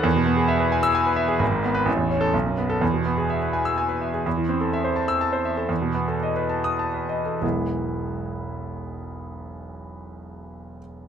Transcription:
\new Staff \with { instrumentName = "Grand piano" } { \time 3/4 \key e \major \tempo 4 = 124 << { r4. r16 e'''8 r8. | r8. b'16 r8. a'16 r8. a'16 | r4. r16 e'''8 r8. | r4. r16 e'''8 r8. |
r4. r16 dis'''8 r8. | <e,, b,, e gis b e'>2.~ | <e,, b,, e gis b e'>2. | } \\ { e,16 b,16 b16 gis'16 e''16 b'16 gis''8 gis''16 b'16 e''16 gis'16 | gis,,16 gis,16 b8 a,,16 e,16 cis'8 b,,16 fis,16 b8 | e,16 b,16 b16 gis'16 e''16 b'16 gis''8 gis''16 b'16 e''16 gis'16 | e,16 e16 c'16 a'16 e''16 c''16 a''8 a''16 c''16 e''16 a'16 |
e,16 b,16 b16 a'16 dis''16 b'16 a''8 a''16 b'16 dis''16 a'16 | r2. | r2. | } >> }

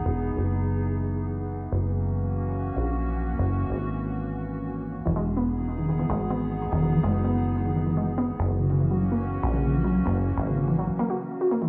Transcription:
<<
  \new Staff \with { instrumentName = "Ambient pad" } { \time 4/4 \key fis \mixolydian \tempo 4 = 144 << { <b dis' gis'>1 | <ais cis' fis'>1~ | <ais cis' fis'>1 | <b dis' gis'>1~ |
<b dis' gis'>1 | <ais cis' fis'>1~ | <ais cis' fis'>1 | } \\ { e1~ | e1~ | e1~ | e1~ |
e1 | e1~ | e1 | } >> }
  \new Staff \with { instrumentName = "Synth pluck" } { \clef bass \time 4/4 \key fis \mixolydian r1 | r1 | r1 | e16 gis16 r16 b16 r8. dis16 dis16 e16 gis16 r16 b16 r8. |
dis16 dis16 e16 gis16 r16 b16 r8. dis16 dis16 e16 gis16 r16 b16 r16 | r8 cis16 cis16 e16 fis16 r16 ais16 r8. cis16 cis16 e16 fis16 r16 | ais16 r8. cis16 cis16 e16 fis16 r16 ais16 fis'16 r8 fis'16 ais16 e16 | }
  \new Staff \with { instrumentName = "Acid bass" } { \clef bass \time 4/4 \key fis \mixolydian e,,8 r16 fis,,2. r16 | fis,,2~ fis,,16 r16 ais,,4~ ais,,16 r16 | fis,,8 r16 gis,,2. r16 | e,,2~ e,,16 r16 gis,,4~ gis,,16 r16 |
e,,8 r16 fis,,2. r16 | fis,,2~ fis,,16 r16 ais,,4~ ais,,16 r16 | fis,,8 r16 gis,,4~ gis,,16 r2 | }
>>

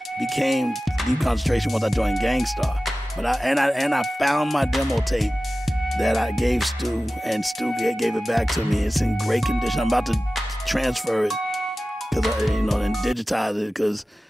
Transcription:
<<
  \new Staff \with { instrumentName = "Synth bell" } { \time 4/4 \key fis \dorian \tempo 4 = 128 r1 | r1 | r1 | r1 |
r1 | cis'''2 dis'''2 | cis'''4. b''8 cis'''4. dis'''8 | }
  \new Staff \with { instrumentName = "Flute" } { \time 4/4 \key fis \dorian fis''4 gis''8. fis''16 r8 e''8 fis''4 | fis''4 gis''8. fis''16 r8 e''8 fis''4 | fis''4 gis''8. fis''16 r8 e''8 fis''4 | fis''4 gis''8. fis''16 r8 e''8 fis''4 |
fis''4 gis''8. fis''16 r8 e''8 fis''4 | fis''4 gis''8. fis''16 r8 e''8 fis''4 | fis''4 gis''8. fis''16 r8 e''8 fis''4 | }
  \new Staff \with { instrumentName = "808-style bass" } { \clef bass \time 4/4 \key fis \dorian r4. r16 cis,8 e16 cis,8 gis,4 | fis,,4 gis,,8 fis,,4.~ fis,,16 r8. | r4. r16 cis,8. fis,,8 fis,,4 | cis,4. cis,4.~ cis,16 r8. |
r4. r16 cis,8 e16 cis,8 gis,4 | fis,,4 gis,,8 fis,,4.~ fis,,16 r8. | r4. r16 cis,8. fis,,8 fis,,4 | }
  \new DrumStaff \with { instrumentName = "Drums" } \drummode { \time 4/4 hh8 hh8 hh8 hh16 bd16 <hc hh>8 bd8 <hh bd>8 hho8 | <hh bd>8 hh8 hh8 <hh bd>8 <hc hh>8 hh8 hh8 hh8 | hh8 hh8 hh8 hh16 bd16 \tuplet 3/2 { <hc hh>16 hh16 hh16 bd16 r16 r16 } <hh bd>8 hho8 | <hh bd>8 hh8 hh8 <hh bd>8 <hc hh>8 hh8 hh8 hh8 |
hh8 hh8 hh8 hh16 bd16 <hc hh>8 bd8 <hh bd>8 hho8 | <hh bd>8 hh8 hh8 <hh bd>8 <hc hh>8 hh8 hh8 hh8 | hh8 hh8 hh8 hh16 bd16 \tuplet 3/2 { <hc hh>16 hh16 hh16 bd16 r16 r16 } <hh bd>8 hho8 | }
>>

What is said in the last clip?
became deep concentration once I joined Gang Starr. But I and I and I found my demo tape that I gave Stu, and Stu gave it back to me. It's in great condition. I'm about to transfer it because I, you know, and digitize it because